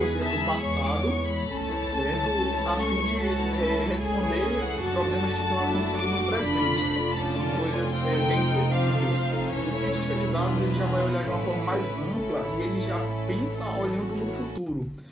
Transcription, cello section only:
0, 0, Header, 1, 2, 480
1, 0, Start_track
1, 0, Key_signature, 3, "major"
1, 0, Tempo, 859599
1, 840, Time_signature, 4, 2, 24, 8
1, 1787, Tempo, 796813
1, 3707, Tempo, 774194
1, 5147, Tempo, 824176
1, 6107, Tempo, 877193
1, 6587, Tempo, 916031
1, 8339, End_track
2, 0, Start_track
2, 0, Title_t, "Cello section"
2, 0, Program_c, 0, 48
2, 0, Note_on_c, 0, 68, 78
2, 596, Note_off_c, 0, 68, 0
2, 1784, Note_on_c, 0, 66, 71
2, 2014, Note_off_c, 0, 66, 0
2, 2037, Note_on_c, 0, 64, 60
2, 2275, Note_on_c, 0, 68, 67
2, 2278, Note_off_c, 0, 64, 0
2, 2745, Note_off_c, 0, 68, 0
2, 2756, Note_on_c, 0, 66, 59
2, 3225, Note_on_c, 0, 64, 67
2, 3228, Note_off_c, 0, 66, 0
2, 3466, Note_off_c, 0, 64, 0
2, 3474, Note_on_c, 0, 66, 71
2, 3705, Note_off_c, 0, 66, 0
2, 3715, Note_on_c, 0, 62, 66
2, 4190, Note_off_c, 0, 62, 0
2, 4190, Note_on_c, 0, 61, 65
2, 4663, Note_off_c, 0, 61, 0
2, 4666, Note_on_c, 0, 60, 70
2, 4900, Note_off_c, 0, 60, 0
2, 4901, Note_on_c, 0, 63, 67
2, 5146, Note_off_c, 0, 63, 0
2, 5147, Note_on_c, 0, 62, 74
2, 5381, Note_on_c, 0, 60, 68
2, 5382, Note_off_c, 0, 62, 0
2, 5617, Note_on_c, 0, 61, 64
2, 5621, Note_off_c, 0, 60, 0
2, 6102, Note_on_c, 0, 62, 57
2, 6104, Note_off_c, 0, 61, 0
2, 6336, Note_on_c, 0, 65, 57
2, 6340, Note_off_c, 0, 62, 0
2, 6578, Note_off_c, 0, 65, 0
2, 6583, Note_on_c, 0, 64, 57
2, 7016, Note_off_c, 0, 64, 0
2, 7061, Note_on_c, 0, 64, 55
2, 7768, Note_off_c, 0, 64, 0
2, 7792, Note_on_c, 0, 69, 54
2, 8024, Note_on_c, 0, 66, 46
2, 8025, Note_off_c, 0, 69, 0
2, 8339, Note_off_c, 0, 66, 0
2, 8339, End_track
0, 0, End_of_file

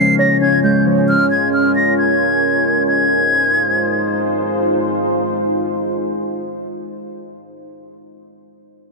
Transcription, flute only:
0, 0, Header, 1, 2, 480
1, 0, Start_track
1, 0, Key_signature, -4, "minor"
1, 0, Tempo, 447761
1, 1164, Time_signature, 4, 2, 24, 8
1, 9553, End_track
2, 0, Start_track
2, 0, Title_t, "Flute"
2, 0, Program_c, 0, 73
2, 0, Note_on_c, 0, 96, 86
2, 186, Note_off_c, 0, 96, 0
2, 204, Note_on_c, 0, 94, 92
2, 426, Note_off_c, 0, 94, 0
2, 444, Note_on_c, 0, 92, 90
2, 666, Note_off_c, 0, 92, 0
2, 684, Note_on_c, 0, 91, 76
2, 906, Note_off_c, 0, 91, 0
2, 1165, Note_on_c, 0, 89, 107
2, 1386, Note_off_c, 0, 89, 0
2, 1404, Note_on_c, 0, 92, 86
2, 1626, Note_off_c, 0, 92, 0
2, 1644, Note_on_c, 0, 89, 93
2, 1866, Note_off_c, 0, 89, 0
2, 1884, Note_on_c, 0, 94, 85
2, 2106, Note_off_c, 0, 94, 0
2, 2123, Note_on_c, 0, 92, 90
2, 3041, Note_off_c, 0, 92, 0
2, 3084, Note_on_c, 0, 92, 100
2, 4481, Note_off_c, 0, 92, 0
2, 9553, End_track
0, 0, End_of_file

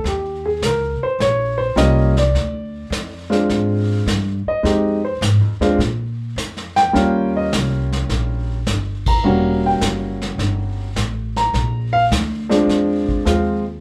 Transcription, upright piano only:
0, 0, Header, 1, 2, 480
1, 0, Start_track
1, 0, Tempo, 574713
1, 40, Time_signature, 4, 2, 24, 8
1, 11527, End_track
2, 0, Start_track
2, 0, Title_t, "Upright piano"
2, 0, Program_c, 0, 0
2, 58, Note_on_c, 0, 67, 60
2, 369, Note_off_c, 0, 67, 0
2, 381, Note_on_c, 0, 68, 58
2, 520, Note_off_c, 0, 68, 0
2, 545, Note_on_c, 0, 70, 67
2, 853, Note_off_c, 0, 70, 0
2, 861, Note_on_c, 0, 72, 74
2, 1001, Note_off_c, 0, 72, 0
2, 1014, Note_on_c, 0, 73, 79
2, 1317, Note_on_c, 0, 72, 75
2, 1327, Note_off_c, 0, 73, 0
2, 1468, Note_off_c, 0, 72, 0
2, 1470, Note_on_c, 0, 55, 58
2, 1471, Note_on_c, 0, 58, 50
2, 1478, Note_on_c, 0, 65, 62
2, 1480, Note_on_c, 0, 61, 55
2, 1485, Note_on_c, 0, 75, 81
2, 1771, Note_off_c, 0, 55, 0
2, 1772, Note_off_c, 0, 58, 0
2, 1775, Note_off_c, 0, 65, 0
2, 1777, Note_off_c, 0, 61, 0
2, 1802, Note_off_c, 0, 75, 0
2, 1821, Note_on_c, 0, 74, 76
2, 2754, Note_on_c, 0, 56, 55
2, 2757, Note_on_c, 0, 62, 48
2, 2759, Note_on_c, 0, 65, 61
2, 2761, Note_on_c, 0, 60, 50
2, 2891, Note_off_c, 0, 74, 0
2, 3361, Note_off_c, 0, 56, 0
2, 3363, Note_off_c, 0, 62, 0
2, 3363, Note_off_c, 0, 65, 0
2, 3364, Note_off_c, 0, 60, 0
2, 3743, Note_on_c, 0, 75, 70
2, 3867, Note_on_c, 0, 56, 54
2, 3874, Note_on_c, 0, 63, 47
2, 3875, Note_on_c, 0, 60, 48
2, 3879, Note_on_c, 0, 67, 55
2, 4170, Note_off_c, 0, 56, 0
2, 4174, Note_off_c, 0, 60, 0
2, 4174, Note_off_c, 0, 63, 0
2, 4176, Note_off_c, 0, 67, 0
2, 4183, Note_off_c, 0, 75, 0
2, 4214, Note_on_c, 0, 72, 60
2, 4357, Note_off_c, 0, 72, 0
2, 4685, Note_on_c, 0, 56, 68
2, 4691, Note_on_c, 0, 60, 64
2, 4691, Note_on_c, 0, 62, 57
2, 4695, Note_on_c, 0, 65, 74
2, 4822, Note_off_c, 0, 56, 0
2, 4825, Note_off_c, 0, 60, 0
2, 4825, Note_off_c, 0, 62, 0
2, 4827, Note_off_c, 0, 65, 0
2, 5649, Note_on_c, 0, 79, 82
2, 5789, Note_on_c, 0, 55, 56
2, 5793, Note_on_c, 0, 58, 50
2, 5797, Note_on_c, 0, 61, 55
2, 5800, Note_on_c, 0, 65, 69
2, 6096, Note_off_c, 0, 79, 0
2, 6152, Note_on_c, 0, 75, 64
2, 6287, Note_off_c, 0, 75, 0
2, 7145, Note_off_c, 0, 55, 0
2, 7147, Note_off_c, 0, 58, 0
2, 7149, Note_off_c, 0, 61, 0
2, 7151, Note_off_c, 0, 65, 0
2, 7582, Note_on_c, 0, 82, 79
2, 7714, Note_on_c, 0, 58, 52
2, 7719, Note_on_c, 0, 55, 51
2, 7724, Note_on_c, 0, 61, 48
2, 7724, Note_on_c, 0, 66, 64
2, 8023, Note_off_c, 0, 82, 0
2, 8070, Note_on_c, 0, 79, 53
2, 8206, Note_off_c, 0, 79, 0
2, 9068, Note_off_c, 0, 58, 0
2, 9071, Note_off_c, 0, 55, 0
2, 9073, Note_off_c, 0, 61, 0
2, 9073, Note_off_c, 0, 66, 0
2, 9496, Note_on_c, 0, 82, 79
2, 9940, Note_off_c, 0, 82, 0
2, 9962, Note_on_c, 0, 77, 92
2, 10055, Note_off_c, 0, 77, 0
2, 10435, Note_on_c, 0, 53, 70
2, 10437, Note_on_c, 0, 56, 59
2, 10438, Note_on_c, 0, 60, 62
2, 10440, Note_on_c, 0, 62, 82
2, 11044, Note_off_c, 0, 53, 0
2, 11045, Note_off_c, 0, 56, 0
2, 11045, Note_off_c, 0, 60, 0
2, 11046, Note_off_c, 0, 62, 0
2, 11069, Note_on_c, 0, 53, 59
2, 11073, Note_on_c, 0, 56, 58
2, 11078, Note_on_c, 0, 65, 68
2, 11081, Note_on_c, 0, 60, 57
2, 11373, Note_off_c, 0, 53, 0
2, 11375, Note_off_c, 0, 56, 0
2, 11378, Note_off_c, 0, 65, 0
2, 11379, Note_off_c, 0, 60, 0
2, 11527, End_track
0, 0, End_of_file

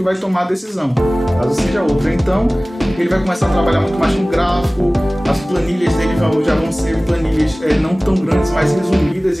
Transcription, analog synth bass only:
0, 0, Header, 1, 2, 480
1, 0, Start_track
1, 0, Tempo, 612245
1, 758, Time_signature, 4, 2, 24, 8
1, 7153, End_track
2, 0, Start_track
2, 0, Title_t, "Analog synth bass"
2, 0, Program_c, 0, 38
2, 758, Note_on_c, 0, 29, 108
2, 853, Note_off_c, 0, 29, 0
2, 998, Note_on_c, 0, 41, 100
2, 1092, Note_off_c, 0, 41, 0
2, 1238, Note_on_c, 0, 29, 110
2, 1333, Note_off_c, 0, 29, 0
2, 1478, Note_on_c, 0, 29, 101
2, 1572, Note_off_c, 0, 29, 0
2, 1598, Note_on_c, 0, 29, 98
2, 1692, Note_off_c, 0, 29, 0
2, 1839, Note_on_c, 0, 29, 91
2, 1933, Note_off_c, 0, 29, 0
2, 1958, Note_on_c, 0, 29, 99
2, 2052, Note_off_c, 0, 29, 0
2, 2198, Note_on_c, 0, 29, 99
2, 2293, Note_off_c, 0, 29, 0
2, 2438, Note_on_c, 0, 29, 89
2, 2533, Note_off_c, 0, 29, 0
2, 2679, Note_on_c, 0, 31, 106
2, 2773, Note_off_c, 0, 31, 0
2, 2918, Note_on_c, 0, 43, 103
2, 3013, Note_off_c, 0, 43, 0
2, 3158, Note_on_c, 0, 31, 102
2, 3253, Note_off_c, 0, 31, 0
2, 3398, Note_on_c, 0, 31, 100
2, 3493, Note_off_c, 0, 31, 0
2, 3518, Note_on_c, 0, 31, 92
2, 3613, Note_off_c, 0, 31, 0
2, 3758, Note_on_c, 0, 31, 91
2, 3853, Note_off_c, 0, 31, 0
2, 3881, Note_on_c, 0, 31, 107
2, 3974, Note_off_c, 0, 31, 0
2, 4119, Note_on_c, 0, 31, 100
2, 4213, Note_off_c, 0, 31, 0
2, 4359, Note_on_c, 0, 31, 103
2, 4453, Note_off_c, 0, 31, 0
2, 4599, Note_on_c, 0, 33, 113
2, 4693, Note_off_c, 0, 33, 0
2, 4839, Note_on_c, 0, 45, 97
2, 4933, Note_off_c, 0, 45, 0
2, 5078, Note_on_c, 0, 33, 99
2, 5173, Note_off_c, 0, 33, 0
2, 5319, Note_on_c, 0, 33, 98
2, 5413, Note_off_c, 0, 33, 0
2, 5439, Note_on_c, 0, 33, 92
2, 5533, Note_off_c, 0, 33, 0
2, 5679, Note_on_c, 0, 33, 94
2, 5773, Note_off_c, 0, 33, 0
2, 5800, Note_on_c, 0, 33, 98
2, 5893, Note_off_c, 0, 33, 0
2, 6038, Note_on_c, 0, 33, 98
2, 6132, Note_off_c, 0, 33, 0
2, 6279, Note_on_c, 0, 33, 106
2, 6373, Note_off_c, 0, 33, 0
2, 6518, Note_on_c, 0, 38, 106
2, 6613, Note_off_c, 0, 38, 0
2, 6758, Note_on_c, 0, 50, 106
2, 6853, Note_off_c, 0, 50, 0
2, 6999, Note_on_c, 0, 38, 101
2, 7093, Note_off_c, 0, 38, 0
2, 7153, End_track
0, 0, End_of_file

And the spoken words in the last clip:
vai tomar a decisão, caso seja outra. Então, ele vai começar a trabalhar muito mais com gráfico, as planilhas dele vão, já vão ser planilhas é, não tão grandes, mas resumidas